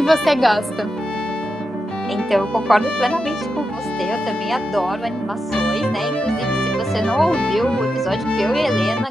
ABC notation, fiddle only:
X:1
M:12/8
L:1/16
Q:3/8=132
K:Dmix
V:1 name="Fiddle"
d2 c2 B2 c2 d2 B2 A8 z4 | G4 A2 B4 d2 d4 e2 d2 c2 B2 | A16- A4 z4 | d4 c2 d2 e2 f2 d4 c2 e2 d2 c2 |
A3- A/2 c/2 B2 c4 A2 A4 c2 d4 A2 |]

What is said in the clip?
uhum. você gosta? Então, eu concordo plenamente com você. Eu também adoro animações, né? Inclusive, se você não ouviu o episódio que eu e Helena